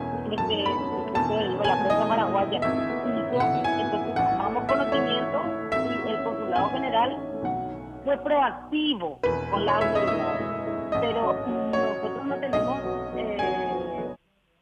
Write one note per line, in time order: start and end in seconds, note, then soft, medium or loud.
0.00 0.35 E1 medium
0.00 0.36 E2 medium
0.00 0.13 B3 medium
0.00 0.12 C#4 medium
0.00 0.40 E4 medium
0.00 0.37 G#5 loud
0.13 0.33 B3 medium
0.26 0.38 G#3 medium
0.38 1.13 F#2 medium
0.38 0.64 A5 loud
0.53 0.72 D#4 medium
0.66 0.86 B3 medium
0.66 1.15 B5 loud
0.81 0.91 C#4 medium
0.92 1.11 B3 medium
1.04 1.15 A3 medium
1.15 2.62 E1 medium
1.15 2.62 E2 medium
1.15 1.66 A5 loud
1.28 1.48 E4 medium
1.42 1.61 B3 medium
1.54 1.66 C#4 medium
1.64 1.86 B3 medium
1.64 1.90 G#5 loud
1.79 1.99 G#3 medium
1.90 2.11 E3 medium
1.90 2.65 D#5 loud
2.04 2.23 G#3 medium
2.16 2.36 E4 medium
2.28 2.48 G#3 medium
2.40 2.60 E4 medium
2.53 2.65 B3 medium
2.62 4.13 G#1 medium
2.62 3.40 E5 loud
2.77 2.98 E4 medium
2.90 3.10 B3 medium
3.03 3.16 C#4 medium
3.16 3.36 E4 medium
3.30 3.49 B3 medium
3.40 3.62 E3 medium
3.40 3.66 F#5 loud
3.55 3.74 B3 medium
3.64 3.87 E4 medium
3.64 4.17 G#5 loud
3.80 4.00 B3 medium
3.92 4.13 E4 medium
4.05 4.18 B3 medium
4.16 5.70 A1 medium
4.16 4.69 F#5 loud
4.31 4.51 E4 medium
4.44 4.64 A3 medium
4.56 4.69 B3 medium
4.69 4.90 E4 medium
4.69 4.95 E5 loud
4.83 5.03 A3 medium
4.92 5.15 E3 medium
4.92 5.72 C#5 loud
5.07 5.28 A3 medium
5.20 5.41 E4 medium
5.32 5.54 A3 medium
5.45 5.67 E4 medium
5.61 5.74 A3 medium
5.72 6.55 G#1 medium
5.72 6.56 E5 loud
5.89 6.10 E4 medium
6.02 6.24 B3 medium
6.18 6.30 C#4 medium
6.31 6.53 E4 medium
6.46 6.59 B3 medium
6.56 7.43 A1 medium
6.56 7.44 G#5 loud
6.73 6.95 E4 medium
6.87 7.10 C#4 soft
7.03 7.16 D#4 soft
7.17 7.40 C#4 medium
7.31 7.46 A3 soft
7.42 9.18 B1 medium
7.42 9.19 D#3 soft
7.42 9.19 F#3 soft
7.42 8.35 F#5 medium
7.46 9.20 F#4 soft
9.23 9.53 E1 medium
9.23 9.53 E2 medium
9.23 9.67 B4 loud
9.55 9.80 G#3 medium
9.55 9.80 E4 medium
9.68 9.82 C#5 loud
9.81 10.08 G#3 medium
9.81 10.08 E4 medium
9.81 9.95 E5 loud
9.95 10.09 D#5 loud
10.07 10.35 G#3 medium
10.07 10.35 E4 medium
10.07 10.92 E5 loud
10.38 10.63 G#3 medium
10.38 10.64 E4 medium
10.66 10.91 G#3 medium
10.66 10.91 E4 medium
10.92 11.20 A1 medium
10.92 11.74 D#5 loud
11.21 11.45 F#3 soft
11.21 11.46 C#4 medium
11.21 11.46 F#4 medium
11.48 11.72 F#3 medium
11.48 11.72 C#4 medium
11.48 11.73 F#4 medium
11.73 11.99 F#3 medium
11.73 12.00 C#4 medium
11.73 12.00 F#4 medium
11.73 12.55 C#5 loud
12.02 12.26 F#3 medium
12.02 12.26 C#4 soft
12.02 12.27 F#4 medium
12.29 12.53 F#3 medium
12.29 12.53 C#4 medium
12.29 12.54 F#4 medium
12.53 12.80 B1 medium
12.53 13.39 D#5 loud
12.83 13.09 F#3 medium
12.83 13.09 B3 medium
12.83 13.09 F#4 medium
13.12 13.38 F#3 medium
13.12 13.38 B3 medium
13.12 13.38 F#4 medium
13.39 13.66 F#3 medium
13.39 13.66 B3 medium
13.39 13.67 F#4 medium
13.39 14.17 G#5 loud
13.70 13.94 F#3 medium
13.70 13.94 B3 soft
13.70 13.94 F#4 medium
13.98 14.17 F#3 medium
13.98 14.17 B3 medium
13.98 14.17 F#4 medium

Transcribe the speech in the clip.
este, que, ustedes digo, la prensa paraguaya hizo, entonces tomamos conocimiento y el consulado general fue proactivo con las autoridades. Pero nosotros no tenemos eh,